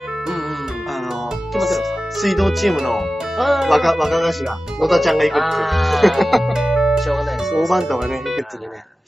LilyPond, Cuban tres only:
\new Staff \with { instrumentName = "Cuban tres" } { \time 4/4 \key a \major \tempo 4 = 143 f'8 b'4 f''4 b'8 a'4 | e'4 gis'4 e'8 a'4 e'8~ | e'8 b'4 e''4 b'8 gis'4 | e'4 gis'4 e'8 a'4 d'8~ |
d'8 a'4 d''4 a'8 fis'4 | }